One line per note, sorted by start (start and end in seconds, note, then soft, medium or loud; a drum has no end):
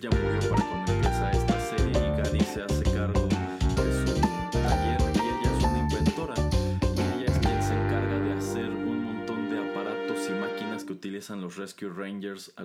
0.11 0.43 G1 medium
0.11 0.47 G2 medium
0.11 0.48 G3 loud
0.11 0.26 F4 medium
0.11 0.48 F4 medium
0.11 0.27 G4 medium
0.11 0.27 A#4 loud
0.11 0.48 A#4 loud
0.11 kick medium
0.11 closed hi-hat medium
0.41 0.49 F4 medium
0.41 0.50 G4 medium
0.41 0.50 A#4 medium
0.41 closed hi-hat medium
0.50 0.56 A1 medium
0.50 0.57 D3 medium
0.50 0.57 A#3 medium
0.50 0.57 G4 medium
0.50 0.58 A#5 medium
0.56 0.69 G3 medium
0.56 0.83 A#3 medium
0.56 0.69 D4 medium
0.56 0.72 F4 medium
0.56 0.70 F4 medium
0.56 0.72 G4 medium
0.56 0.70 A#4 medium
0.56 snare loud
0.56 closed hi-hat medium
0.60 0.83 G4 medium
0.60 0.83 D5 medium
0.60 1.01 A5 medium
0.73 muted fingered electric bass stroke soft
0.86 1.00 G1 medium
0.86 1.00 A#2 medium
0.86 0.94 F4 medium
0.86 0.95 G4 medium
0.86 0.96 A#4 medium
0.86 closed hi-hat medium
0.90 1.01 G3 medium
0.90 1.01 F4 medium
0.90 1.01 A#4 medium
1.02 1.28 A#1 medium
1.02 1.26 G2 medium
1.02 1.29 G3 medium
1.02 1.18 F4 medium
1.02 1.18 G4 medium
1.02 1.19 A#4 medium
1.02 1.51 G5 loud
1.02 kick medium
1.02 closed hi-hat medium
1.06 1.29 F4 medium
1.06 1.29 A#4 medium
1.32 1.58 A#1 medium
1.32 1.46 D3 medium
1.32 1.46 A#3 medium
1.32 1.40 F4 medium
1.32 1.41 G4 medium
1.32 1.46 G4 medium
1.32 1.41 A#4 loud
1.32 kick medium
1.32 closed hi-hat medium
1.47 1.85 D3 loud
1.47 1.60 G3 medium
1.47 1.85 A#3 medium
1.47 1.60 D4 medium
1.47 1.63 F4 medium
1.47 1.61 F4 medium
1.47 1.63 G4 medium
1.47 1.85 G4 loud
1.47 1.61 A#4 medium
1.47 1.64 A#4 medium
1.47 1.95 F5 medium
1.47 snare loud
1.47 closed hi-hat medium
1.77 1.85 G1 medium
1.77 1.91 F2 medium
1.77 1.86 F4 medium
1.77 1.86 G4 medium
1.77 1.86 C5 medium
1.77 kick medium
1.77 closed hi-hat medium
1.86 1.93 C2 medium
1.92 2.26 D2 loud
1.92 2.18 D2 medium
1.92 2.08 D4 medium
1.92 2.09 F#4 medium
1.92 2.09 C5 medium
1.92 2.66 D5 medium
1.92 kick medium
1.92 closed hi-hat medium
2.22 2.31 D4 medium
2.22 2.31 F#4 medium
2.22 2.32 C5 medium
2.22 closed hi-hat medium
2.32 2.38 D#2 medium
2.37 2.51 A3 medium
2.37 2.52 C4 medium
2.37 2.54 D4 medium
2.37 2.54 F#4 medium
2.37 2.52 F#4 medium
2.37 2.52 A4 medium
2.37 2.54 C5 medium
2.37 snare loud
2.37 closed hi-hat medium
2.55 muted fingered electric bass stroke soft
2.68 2.83 D2 medium
2.68 2.77 D4 medium
2.68 2.77 F#4 medium
2.68 2.78 C5 medium
2.68 snare soft
2.68 closed hi-hat medium
2.85 3.10 F#2 medium
2.85 3.00 D4 medium
2.85 3.01 F#4 medium
2.85 3.01 C5 medium
2.85 kick medium
2.85 closed hi-hat medium
3.14 3.41 F#2 medium
3.14 3.23 D4 loud
3.14 3.23 F#4 medium
3.14 3.23 C5 loud
3.14 kick medium
3.14 closed hi-hat medium
3.30 3.55 F#2 medium
3.30 3.43 A3 medium
3.30 3.43 C4 medium
3.30 3.43 F#4 medium
3.30 3.43 A4 medium
3.30 3.60 F#5 medium
3.30 snare loud
3.30 closed hi-hat medium
3.60 3.67 D2 medium
3.60 3.74 F#2 medium
3.60 4.05 A5 medium
3.60 kick medium
3.60 closed hi-hat medium
3.69 3.76 A#1 medium
3.69 closed hi-hat soft
3.76 4.08 C2 medium
3.76 4.13 C3 medium
3.76 4.13 G3 medium
3.76 3.92 D#4 loud
3.76 4.12 D#4 loud
3.76 4.12 A#4 loud
3.76 3.92 A#4 medium
3.76 3.93 C5 loud
3.76 kick medium
3.76 closed hi-hat medium
3.76 tambourine medium
4.06 4.14 D#4 medium
4.06 4.15 A#4 medium
4.06 4.15 C5 medium
4.06 closed hi-hat medium
4.06 tambourine medium
4.14 4.22 D2 medium
4.14 4.21 D#3 medium
4.14 4.21 C4 medium
4.14 4.21 G4 medium
4.14 closed hi-hat soft
4.22 4.34 G3 medium
4.22 4.35 C4 medium
4.22 4.47 D4 medium
4.22 4.37 D#4 medium
4.22 4.35 D#4 medium
4.22 4.35 A#4 medium
4.22 4.38 A#4 medium
4.22 4.47 A#4 medium
4.22 4.47 D5 loud
4.22 4.39 D5 medium
4.22 4.65 A5 medium
4.22 snare loud
4.22 closed hi-hat medium
4.22 tambourine medium
4.39 muted fingered electric bass stroke soft
4.52 4.66 C2 medium
4.52 4.66 A#2 medium
4.52 4.66 G3 medium
4.52 4.61 D#4 medium
4.52 4.66 D#4 medium
4.52 4.61 A#4 medium
4.52 4.66 A#4 loud
4.52 4.61 D#5 medium
4.52 snare soft
4.52 closed hi-hat medium
4.52 tambourine medium
4.62 4.69 F#5 medium
4.62 snare soft
4.68 4.94 D#2 medium
4.68 4.93 G2 medium
4.68 4.93 G3 medium
4.68 4.84 D#4 medium
4.68 4.93 D#4 medium
4.68 4.84 A#4 medium
4.68 4.93 A#4 medium
4.68 4.85 C5 medium
4.68 5.17 G5 medium
4.68 kick medium
4.68 closed hi-hat medium
4.68 tambourine medium
4.99 5.12 D#2 medium
4.99 5.12 D#3 medium
4.99 5.12 C4 medium
4.99 5.06 D#4 medium
4.99 5.11 G4 medium
4.99 5.07 A#4 medium
4.99 5.07 C5 loud
4.99 kick medium
4.99 closed hi-hat medium
4.99 tambourine soft
5.14 5.51 D#3 loud
5.14 5.27 G3 medium
5.14 5.27 C4 medium
5.14 5.50 C4 medium
5.14 5.30 D#4 medium
5.14 5.27 D#4 medium
5.14 5.50 G4 loud
5.14 5.30 A#4 medium
5.14 5.27 A#4 medium
5.14 5.30 C5 medium
5.14 snare loud
5.14 closed hi-hat medium
5.14 tambourine medium
5.19 5.59 A#5 loud
5.30 muted fingered electric bass stroke soft
5.44 5.58 C2 medium
5.44 5.57 F2 medium
5.44 5.52 D#4 medium
5.44 5.53 A#4 medium
5.44 5.53 C5 medium
5.44 kick medium
5.44 closed hi-hat medium
5.44 tambourine medium
5.60 5.92 D2 medium
5.60 5.85 D2 medium
5.60 5.76 D4 medium
5.60 5.76 F#4 medium
5.60 5.77 C5 medium
5.60 kick medium
5.60 closed hi-hat medium
5.60 tambourine medium
5.64 6.95 A5 medium
5.89 5.99 D4 medium
5.89 5.99 F#4 medium
5.89 5.99 A4 medium
5.89 closed hi-hat medium
5.89 tambourine medium
6.00 6.05 D#2 medium
6.06 6.18 A3 medium
6.06 6.18 C4 medium
6.06 6.21 D4 medium
6.06 6.21 F#4 medium
6.06 6.19 F#4 medium
6.06 6.19 A4 medium
6.06 6.22 A4 medium
6.06 snare loud
6.06 closed hi-hat medium
6.06 tambourine medium
6.22 muted fingered electric bass stroke soft
6.36 6.50 D2 medium
6.36 6.44 D4 medium
6.36 6.44 F#4 medium
6.36 6.45 D5 medium
6.36 closed hi-hat medium
6.36 tambourine medium
6.51 6.77 F#2 medium
6.51 6.67 D4 medium
6.51 6.67 F#4 medium
6.51 6.68 C5 medium
6.51 kick medium
6.51 closed hi-hat medium
6.51 tambourine medium
6.81 7.08 F#2 medium
6.81 6.89 D4 loud
6.81 6.90 F#4 medium
6.81 6.90 C5 loud
6.81 kick medium
6.81 closed hi-hat medium
6.81 tambourine medium
6.96 7.21 F#2 medium
6.96 7.10 A3 medium
6.96 7.10 C4 medium
6.96 7.12 D4 medium
6.96 7.12 F#4 medium
6.96 7.10 F#4 medium
6.96 7.10 A4 medium
6.96 7.13 C5 loud
6.96 snare medium
6.96 tambourine medium
7.26 7.34 D2 medium
7.26 7.40 F#2 medium
7.26 7.35 D4 medium
7.26 7.35 F#4 medium
7.26 7.36 C5 medium
7.26 mid tom medium
7.26 tambourine medium
7.36 7.42 F#1 medium
7.36 10.67 F4 medium
7.36 floor tom medium
7.42 10.72 G1 medium
7.42 8.76 G2 medium
7.42 10.92 G3 medium
7.42 10.73 G3 medium
7.42 10.93 D4 medium
7.42 10.73 F4 medium
7.42 10.95 F4 medium
7.42 10.71 G4 medium
7.42 10.74 A#4 medium
7.42 10.73 G5 medium
7.42 kick medium
7.42 snare medium
7.42 ride bell medium
7.42 tambourine medium
7.46 10.74 A#4 medium
7.46 10.97 A#4 medium